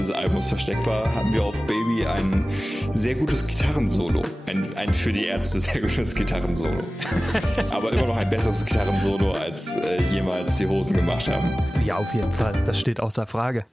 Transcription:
Already playing: E3 G3 C4 E4 G4
0.09 E5
0.26 C2 G5, kick, shaker
0.41 closed hi-hat, shaker
0.58 shaker
0.73 A#1 C4 E4 G4 A#5
0.90 shaker
1.05 C2 C4 E4 G4 A#5, kick, closed hi-hat, shaker
1.22 shaker
1.37 kick, shaker
1.54 D2 C4 E4 G4, shaker
1.69 C6, cross-stick, snare, closed hi-hat, shaker
1.86 shaker
2.01 F1, high timbale, shaker
2.18 cross-stick, snare, shaker
2.32 G1 D3 A#3 D4 G4, kick, closed hi-hat, shaker
2.50 shaker
2.82 G1, shaker
2.96 closed hi-hat, shaker
3.13 shaker
3.28 A1 A#3 D4 G4, cross-stick, snare
3.45 shaker
3.60 G1 A#3 D4 G4, kick, closed hi-hat, shaker
3.78 shaker
3.92 shaker
4.09 G1 A#3 D4 G4, kick, shaker
4.24 cross-stick, snare, closed hi-hat, shaker
4.42 shaker
4.56 A#3 D4 G4, shaker
4.73 shaker
4.88 F1 C3 F3 A3 C4 F4, kick, closed hi-hat, shaker
5.05 shaker
5.37 F1, shaker
5.52 cross-stick, closed hi-hat, shaker
5.69 shaker
5.83 E1 A3 C4 F4
6.00 shaker
6.15 F1 A3 C4 F4, closed hi-hat, reverse cymbal, shaker
6.33 shaker
6.48 shaker
6.64 G1 A3 C4 F4, shaker
6.79 cross-stick, closed hi-hat, shaker
6.97 shaker
7.11 F1 A3 C4 F4, high timbale, shaker
7.28 cross-stick, snare, shaker
7.43 G1 D3 G3 A#3 D4 G4 D5, kick, closed hi-hat, crash, shaker
7.60 shaker
7.75 D5, closed hi-hat
7.92 G1 F5, kick, shaker
8.07 closed hi-hat, shaker
8.24 shaker
8.39 A1 A#3 D4 G4 G5, kick, cross-stick, snare, closed hi-hat
8.56 shaker
8.71 G1 A#3 D4 G4 G5, kick, closed hi-hat, shaker
8.88 shaker
9.03 closed hi-hat, shaker
9.20 G1 A#3 D4 G4, kick, shaker
9.35 cross-stick, snare, closed hi-hat, shaker
9.52 shaker
9.67 A#3 D4 G4 F5, closed hi-hat
9.84 snare, shaker
9.98 C2 E3 C4 E4 G4 E5, kick, closed hi-hat, shaker
10.16 shaker
10.31 G5, closed hi-hat
10.48 C2 G5, kick, shaker
10.63 closed hi-hat, shaker
10.79 shaker
10.94 A#1 C4 E4 G4 E5, kick, closed hi-hat
11.11 shaker
11.26 C2 C4 E4 G4 G5, closed hi-hat, shaker
11.44 shaker
11.58 kick, closed hi-hat, shaker
11.75 D2 C4 E4 G4, kick, shaker
11.90 G5, cross-stick, snare, closed hi-hat, shaker
12.08 shaker
12.22 F1, closed hi-hat, high timbale
12.39 cross-stick, snare, shaker
12.54 G1 D3 A#3 D4 G4 D5, kick, closed hi-hat, shaker
12.71 shaker

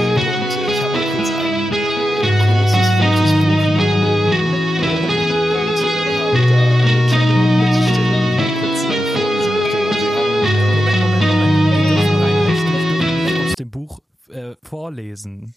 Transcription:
Already playing: B2 F#3 A#3 D#4 F#4 G#4
0.17 C#3 F#4
0.42 B3
0.68 G#3 G#4
0.94 B3 E4
1.19 G#3
1.45 E4
1.71 G#3 G#4
1.97 B3
2.23 G#2 F#4
2.48 B3
2.73 F#3 F#4
2.99 B3 D#4
3.24 D#3
3.50 D#4
3.76 F#3 G#4
4.02 B3
4.27 E3
4.32 F#4
4.53 C#4
4.79 B3 E4
5.04 B3
5.09 G#4
5.18 C#4
5.30 B3
5.55 F#4
5.67 G#4
5.81 B3 G#4
6.06 C#4
6.32 B2 F#4
6.58 D#4
6.84 A#3 F#4
7.09 D#4
7.35 F#3
7.60 F#4
7.87 A#3 F#4
8.13 D#4
8.38 C#3 E4
8.63 B3
8.89 G#3 A#4
9.14 B3 G#4
9.40 G#3
9.65 E4
9.91 G#3 G#4
10.17 B3
10.42 G#2 F#4
10.68 B3
10.94 F#3 F#4
11.20 B3 D#4
11.45 D#3
11.71 C#4
11.84 D#4
11.97 F#3 G#4
12.23 B3
12.48 E3 F#4
12.74 C#4
13.00 B3 E4
13.25 C#4 F#4
13.50 F#2

